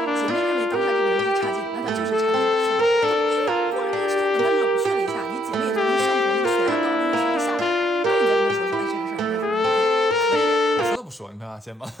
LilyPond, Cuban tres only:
\new Staff \with { instrumentName = "Cuban tres" } { \time 4/4 \key bes \lydian \tempo 4 = 131 bes8 d'4 bes'4 g'8 e'4 | a4 c'4 bes'8 d'4 bes8~ | bes8 d'4 bes'4 g'8 e'4 | a4 c'4 bes'8 d'4 bes8~ |
bes8 d'4 bes'4 g'8 e'4 | a4 c'4 bes'8 d'4 bes8 | }